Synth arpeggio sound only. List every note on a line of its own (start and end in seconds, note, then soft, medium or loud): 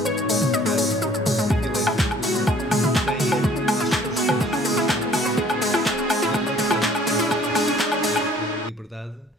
0.05 0.13 B4 medium
0.29 0.34 G#3 medium
0.54 0.57 D#5 loud
0.66 0.69 G#3 loud
0.78 0.81 G#4 medium
1.02 1.07 D#4 loud
1.14 1.19 G#4 medium
1.26 1.31 G#3 medium
1.38 1.46 G#3 medium
1.50 1.53 G#3 medium
1.63 1.68 C#4 medium
1.75 1.80 G#3 medium
1.87 1.92 E4 medium
1.99 2.04 G#3 medium
2.11 2.18 G#4 medium
2.23 2.28 G#3 medium
2.35 2.43 B4 medium
2.47 2.50 G#3 medium
2.59 2.64 C#4 medium
2.71 2.76 G#3 medium
2.84 2.89 E4 medium
2.96 3.01 G#3 medium
3.08 3.15 G#4 medium
3.20 3.25 G#3 medium
3.32 3.39 B4 medium
3.44 3.47 G#3 loud
3.56 3.61 C#4 medium
3.68 3.73 G#3 loud
3.80 3.85 E4 medium
3.92 3.97 G#3 medium
4.05 4.12 G#4 medium
4.17 4.22 G#3 medium
4.29 4.36 B4 medium
4.41 4.44 G#3 loud
4.53 4.58 C#4 medium
4.65 4.70 G#3 medium
4.77 4.82 E4 loud
4.89 4.94 G#3 medium
5.01 5.09 G#4 medium
5.13 5.18 G#3 medium
5.26 5.33 B4 medium
5.38 5.41 G#3 loud
5.50 5.55 C#4 medium
5.62 5.67 G#3 loud
5.74 5.79 E4 loud
5.86 5.89 G#3 loud
5.98 6.03 C#4 medium
6.10 6.15 G#3 loud
6.22 6.27 E4 loud
6.34 6.37 G#3 loud
6.47 6.51 C#4 medium
6.59 6.64 G#3 loud
6.71 6.76 E4 loud
6.83 6.86 G#3 loud
6.95 7.00 C#4 medium
7.07 7.12 G#3 loud
7.19 7.24 E4 loud
7.31 7.34 G#3 loud
7.43 7.48 C#4 medium
7.55 7.58 G#3 loud
7.68 7.72 C#4 medium
7.79 7.83 G#3 loud
7.92 7.97 C#4 medium
8.04 8.07 G#3 loud
8.16 8.21 C#4 medium